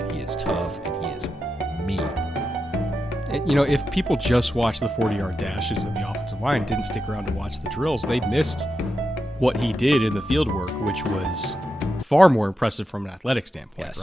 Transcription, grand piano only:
0.28 0.47 G4 medium
0.28 0.46 C#5 medium
0.28 0.46 E5 medium
0.28 0.46 G5 medium
0.48 0.83 A4 medium
0.48 0.82 C#5 medium
0.48 0.83 E5 medium
0.48 0.82 A5 medium
0.85 1.03 G4 medium
0.85 1.03 B4 medium
0.85 1.03 D5 medium
0.85 1.03 G5 medium
1.04 1.15 F#4 medium
1.04 1.15 F#5 medium
1.42 1.60 F5 medium
1.60 1.79 F#5 medium
1.79 1.97 A4 medium
1.98 2.16 D5 medium
2.17 2.35 F#5 loud
2.36 2.54 G5 loud
2.55 2.73 F#5 medium
2.74 2.92 E5 medium
2.93 3.11 D5 medium
3.12 3.30 C#5 medium
3.30 3.42 G4 medium
3.68 4.03 G5 medium
4.06 4.24 E5 medium
4.25 4.78 D5 medium
4.82 5.00 E5 loud
5.01 5.36 F#5 medium
5.58 5.93 G5 loud
5.96 6.14 F#5 medium
6.15 6.68 E5 medium
6.72 6.90 F#5 loud
6.91 7.26 G5 medium
7.66 8.19 A5 medium
8.22 8.58 F#5 medium
8.60 8.95 E5 medium
8.98 9.16 E5 medium
9.16 9.35 C#5 medium
9.92 10.45 D6 medium
10.49 10.84 B5 medium
10.82 10.85 G#5 medium
10.87 11.22 A5 medium
11.25 11.43 A5 loud
11.43 11.62 G5 medium

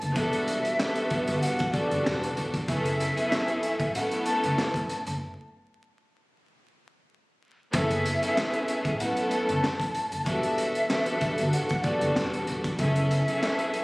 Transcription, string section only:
0.14 0.73 E2 loud
0.14 0.74 G3 medium
0.14 0.74 B3 loud
0.14 0.74 D4 medium
0.14 0.74 F#4 loud
0.14 0.75 A4 loud
0.78 1.66 E2 loud
0.78 1.67 G3 loud
0.78 1.67 B3 loud
0.78 1.67 D4 medium
0.78 1.67 F#4 medium
0.78 1.68 A4 loud
1.72 2.61 E2 loud
1.72 2.61 G3 loud
1.72 2.61 B3 medium
1.72 2.61 D4 loud
1.72 2.62 F#4 loud
1.72 2.62 A4 loud
2.67 3.13 F#2 loud
2.67 3.13 B3 medium
2.67 3.13 C#4 medium
2.67 3.14 E4 medium
2.67 3.13 G#4 medium
2.67 3.14 A4 loud
3.14 3.87 F#2 loud
3.14 3.88 B3 medium
3.14 3.88 C#4 medium
3.14 3.88 E4 medium
3.14 3.88 G#4 medium
3.14 3.89 A4 loud
3.94 4.96 F#2 loud
3.94 4.97 A3 medium
3.94 4.97 B3 loud
3.94 4.97 C#4 loud
3.94 4.98 E4 medium
3.94 4.98 A4 loud
7.73 8.18 F#2 loud
7.73 8.18 B3 medium
7.73 8.19 C#4 medium
7.73 8.19 E4 medium
7.73 8.18 G#4 medium
7.73 8.19 A4 loud
8.20 8.93 F#2 medium
8.20 8.93 B3 medium
8.20 8.94 C#4 medium
8.20 8.94 E4 medium
8.20 8.93 G#4 medium
8.20 8.94 A4 loud
8.99 10.02 F#2 loud
8.99 10.02 A3 medium
8.99 10.02 B3 loud
8.99 10.02 C#4 loud
8.99 10.03 E4 medium
8.99 10.03 A4 loud
10.25 10.84 E2 loud
10.25 10.84 G3 medium
10.25 10.85 B3 medium
10.25 10.85 D4 medium
10.25 10.85 F#4 loud
10.25 10.85 A4 loud
10.89 11.77 E2 medium
10.89 11.77 G3 medium
10.89 11.77 B3 loud
10.89 11.78 D4 medium
10.89 11.78 F#4 medium
10.89 11.78 A4 loud
11.82 12.71 E2 loud
11.82 12.71 G3 loud
11.82 12.72 B3 medium
11.82 12.72 D4 loud
11.82 12.72 F#4 loud
11.82 12.72 A4 loud
12.78 13.23 F#2 loud
12.78 13.24 B3 medium
12.78 13.24 C#4 loud
12.78 13.24 E4 medium
12.78 13.23 G#4 medium
12.78 13.24 A4 loud
13.25 13.84 F#2 loud
13.25 13.84 B3 medium
13.25 13.84 C#4 medium
13.25 13.84 E4 medium
13.25 13.84 G#4 loud
13.25 13.84 A4 loud

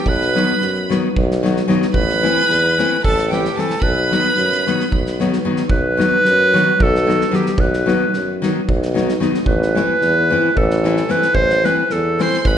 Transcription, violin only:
0.07 0.91 B5 medium
1.94 3.00 B5 medium
3.04 3.29 A5 medium
3.30 3.57 G5 medium
3.56 3.82 A5 medium
3.80 5.20 B5 medium
12.21 12.39 C6 medium
12.39 12.49 C6 medium
12.47 12.57 B5 medium

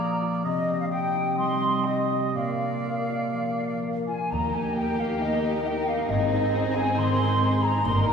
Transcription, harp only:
0.00 0.47 A#2 soft
0.00 0.47 F3 soft
0.00 0.47 A#3 soft
0.00 0.47 D4 soft
0.00 0.20 F4 soft
0.00 0.47 G#4 soft
0.00 0.47 A#4 soft
0.22 0.47 F4 soft
0.45 2.37 C3 soft
0.68 1.60 C4 soft
0.91 1.85 G4 soft
1.15 2.09 D#4 soft
1.38 2.37 G3 soft
1.62 2.37 C4 soft
1.86 2.37 G4 soft
2.10 2.37 D#4 soft
2.35 4.34 A#2 soft
2.61 3.57 D4 soft
2.85 3.82 A#4 soft
3.09 4.07 F4 soft
3.33 4.34 F3 soft
3.58 4.34 D4 soft
3.83 4.76 A#4 soft
4.08 4.34 F4 soft
4.32 6.12 D#3 soft
4.55 5.43 D#4 soft
4.77 5.64 A#4 soft
4.99 5.87 G4 soft
5.21 6.12 A#3 soft
5.44 6.31 D#4 soft
5.66 6.12 A#4 soft
5.88 6.12 G4 soft
6.10 7.87 G#2 soft
6.32 7.18 D#4 soft
6.54 7.40 C5 soft
6.76 7.62 G#4 soft
6.98 7.87 D#3 soft
7.19 8.06 D#4 soft
7.41 7.87 C5 soft
7.63 7.87 G#4 soft
7.84 8.12 G2 soft
8.07 8.12 D#4 soft

